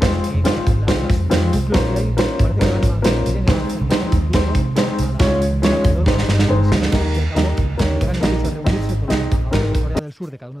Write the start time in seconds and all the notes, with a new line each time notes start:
0.01 F1 G#3 C4 F4 C5, kick, snare, closed hi-hat
0.24 closed hi-hat
0.34 F1
0.44 G#3 C4 F4 C5, snare, closed hi-hat
0.56 muted fingered electric bass stroke
0.66 G#1, kick, closed hi-hat
0.87 C2 G#3 C4 F4 C5, kick, snare, closed hi-hat
1.09 F2, kick, closed hi-hat
1.30 F2 G#3 C4 F4 C5, snare, closed hi-hat
1.53 C2, closed hi-hat
1.72 A#1 A#3 C#4 F4 C5, kick, snare, closed hi-hat
1.96 closed hi-hat
2.17 A#3 C#4 F4 C5, snare, closed hi-hat
2.39 G#1, kick, closed hi-hat
2.50 G1
2.59 G1 A#3 C#4 F4 C5, kick, snare, closed hi-hat
2.83 G#1, kick, closed hi-hat
3.02 A#1 A#3 C#4 F4 C5, snare, closed hi-hat
3.26 B1, closed hi-hat
3.47 C2 G#3 C4 D#4 C5, kick, snare, closed hi-hat
3.70 closed hi-hat
3.80 C2
3.90 G#3 C4 D#4 C5, snare, closed hi-hat
4.02 muted fingered electric bass stroke
4.12 D#2, kick, closed hi-hat
4.33 D#2 G#3 C4 D#4 C5, kick, snare, closed hi-hat
4.55 C3, kick, closed hi-hat
4.75 G#3 C4 D#4 C5, snare, closed hi-hat
4.99 C2, closed hi-hat
5.19 C#2 G#3 C#4 F4 C#5, kick, snare, closed hi-hat
5.42 closed hi-hat
5.62 G#3 C#4 F4 C#5, snare, closed hi-hat
5.84 D#2, kick, closed hi-hat
5.95 D#2
6.06 G#1 G#3 C4 D#4 C5, kick, snare
6.18 snare
6.27 G1, snare
6.39 snare
6.48 G1 G#3 C4 D#4 C5
6.70 D2, snare
6.82 snare
6.92 D#2 A#3 D#4 G4 D#5, kick, snare, crash
7.14 closed hi-hat
7.35 D#2 A#3 D#4 G4 D#5, snare, closed hi-hat
7.57 C#2, kick, closed hi-hat
7.77 D#2 A#3 D#4 G4 C#5, kick, snare, closed hi-hat
8.01 C2, kick, closed hi-hat
8.13 snare
8.20 A#1 A#3 D#4 G4 D#5, snare, closed hi-hat
8.44 D#3, closed hi-hat
8.64 G#1 C4 D#4 G#4 D#5, kick, snare, closed hi-hat
8.89 closed hi-hat
9.08 C2 C4 D#4 G#4 D#5, snare, closed hi-hat
9.32 A#1, kick, closed hi-hat
9.51 G#1 C4 D#4 G#4 A#4, kick, snare, closed hi-hat
9.74 A#1, kick, closed hi-hat
9.95 G#1 C4 D#4 G#4